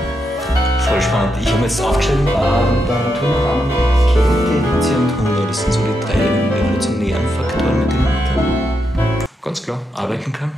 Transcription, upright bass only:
0.02 0.48 C#2 medium
0.49 0.95 C2 medium
0.97 1.43 A#1 medium
1.44 1.90 A1 medium
1.91 2.37 G1 medium
2.37 2.83 F#1 medium
2.85 3.31 G1 medium
3.31 3.77 C2 medium
3.78 4.24 B1 medium
4.25 4.71 D2 medium
4.71 5.18 E2 medium
5.18 5.65 G#2 medium
5.66 6.12 A2 medium
6.13 6.59 G2 medium
6.61 7.06 F2 medium
7.07 7.53 E2 medium
7.54 7.99 D2 medium
8.00 8.47 C2 medium
8.48 8.94 B1 medium
8.95 9.26 A1 medium

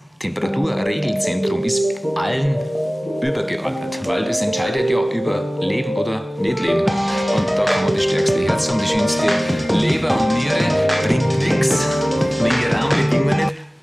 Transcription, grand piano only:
0.43 0.62 G5 loud
0.63 0.82 C5 medium
0.83 1.02 D5 medium
1.04 1.22 D#5 medium
1.24 1.52 D5 medium
1.54 1.82 C5 medium
1.84 2.02 D5 medium
2.04 2.33 A#4 loud
2.34 2.53 C5 medium
2.54 2.73 D5 medium
2.75 2.84 D#5 medium
2.85 3.23 C5 medium
3.25 3.43 A#4 medium
3.65 3.84 G5 loud
3.85 4.04 C5 medium
4.06 4.24 D5 medium
4.26 4.44 D#5 medium
4.46 4.74 C5 medium
4.76 5.04 A#4 medium
5.06 5.25 C5 medium
5.27 5.55 A4 loud
5.57 5.75 A#4 medium
5.77 5.95 C5 medium
5.97 6.06 D5 medium
6.07 6.35 A4 medium
6.37 6.46 A#4 medium
6.47 6.66 A4 medium
6.67 6.86 G4 medium
6.88 7.06 G5 loud
7.08 7.26 C5 medium
7.28 7.46 D5 medium
7.48 7.66 D#5 medium
7.68 7.97 D5 medium
7.98 8.27 C5 medium
8.29 8.47 D5 medium
8.49 8.77 A#4 loud
8.79 8.97 C5 medium
8.99 9.17 D5 medium
9.19 9.28 D#5 medium
9.29 9.67 C5 medium
9.69 9.88 A#4 medium
10.10 10.28 G5 loud
10.30 10.48 C5 medium
10.50 10.68 D5 medium
10.70 10.88 D#5 medium
10.90 11.19 C5 medium
11.20 11.49 A#4 medium
11.51 11.69 C5 medium
11.71 11.99 A4 loud
12.01 12.19 A#4 medium
12.21 12.40 C5 medium
12.41 12.50 D5 medium
12.51 12.80 A4 medium
12.81 12.91 A#4 medium
12.91 13.10 A4 medium
13.12 13.30 G4 medium
13.32 13.49 G5 loud

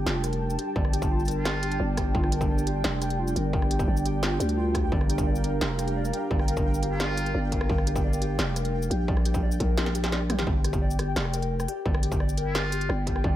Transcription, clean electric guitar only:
0.06 0.16 F4 medium
0.24 0.57 A#4 medium
0.58 0.75 G4 medium
0.76 0.92 D5 medium
0.93 1.09 G4 medium
1.10 1.20 F4 medium
1.28 1.61 A#4 medium
1.63 1.79 G4 medium
1.80 1.96 D5 medium
1.97 2.13 G4 medium
2.15 2.25 F4 medium
2.32 2.65 A#4 medium
2.67 2.83 G4 medium
2.84 3.01 D5 medium
3.01 3.17 G4 medium
3.19 3.29 F4 medium
3.36 3.69 A#4 medium
3.71 3.87 G4 medium
3.88 4.05 D5 medium
4.06 4.21 G4 medium
4.23 4.33 F4 medium
4.40 4.56 G4 medium
4.57 4.73 F4 loud
4.75 4.91 G4 medium
4.92 5.08 D5 medium
5.09 5.25 G4 medium
5.27 5.43 D5 medium
5.44 5.77 A#4 medium
5.79 5.95 G4 medium
5.96 6.13 D5 medium
6.14 6.29 G4 medium
6.31 6.47 D5 medium
6.48 6.81 A#4 medium
6.83 6.99 G4 medium
7.00 7.17 D5 medium
7.17 7.33 G4 medium
7.35 7.51 D5 medium
7.52 7.85 A#4 medium
7.87 8.03 G4 medium
8.04 8.21 D5 medium
8.21 8.37 G4 medium
8.39 8.55 D5 medium
8.56 8.89 A#4 medium
8.91 9.07 G4 medium
9.08 9.25 D5 medium
9.25 9.41 G4 medium
9.43 9.59 D5 medium
9.60 9.93 A#4 medium
9.95 10.11 G4 medium
10.12 10.29 D5 medium
10.29 10.45 G4 medium
10.64 10.81 G4 medium
10.82 10.98 D5 medium
10.99 11.15 G4 medium
11.17 11.33 D5 medium
11.34 11.67 A#4 medium
11.68 11.85 G4 medium
11.86 12.02 D5 medium
12.03 12.19 G4 medium
12.20 12.37 D5 medium
12.38 12.71 A#4 medium
12.72 12.89 G4 medium
12.90 13.06 D5 medium
13.07 13.23 G4 medium
13.24 13.35 D5 medium

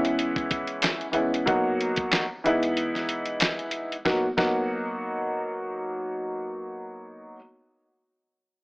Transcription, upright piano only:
0.00 1.05 E3 medium
0.00 1.05 G#3 medium
0.00 1.05 B3 medium
0.00 1.06 C#4 medium
0.00 1.06 E4 loud
1.12 1.43 E3 medium
1.12 1.44 G#3 medium
1.12 1.44 B3 medium
1.12 1.45 C#4 medium
1.12 1.45 E4 medium
1.46 2.22 F#3 medium
1.46 2.22 A#3 medium
1.46 2.23 B3 medium
1.46 2.23 D#4 medium
1.46 2.23 F#4 medium
2.44 3.94 E3 medium
2.44 3.94 G#3 medium
2.44 3.95 B3 medium
2.44 3.95 D#4 medium
2.44 3.95 E4 loud
4.05 4.25 F#3 medium
4.05 4.25 A#3 medium
4.05 4.25 B3 medium
4.05 4.25 D#4 medium
4.05 4.25 F#4 medium
4.37 7.36 F#3 medium
4.37 7.36 A#3 medium
4.37 7.36 B3 medium
4.37 7.36 D#4 medium
4.37 7.37 F#4 medium

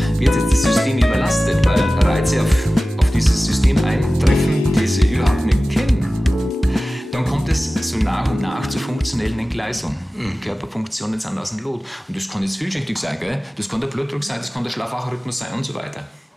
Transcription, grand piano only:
0.28 0.66 B4 medium
0.65 0.78 C#5 loud
0.77 0.82 E5 loud
1.02 1.28 D#5 loud
1.28 1.66 C#5 medium
1.66 1.77 B4 medium
1.79 2.01 B4 medium
2.04 3.99 C5 medium

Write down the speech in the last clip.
wird jetzt das System überlastet, weil Reize auf, auf dieses System eintreffen, die sie überhaupt nicht kennen dann kommt es so nach und nach zur funktionellen Entgleisung. Mhm. Körperfunktionen sind aus dem Lot. Und das kann jetzt vielschichtig sein, gell? das kann der Blutdruck sein, das kann der Schlafwachrhythmus sein und so weiter.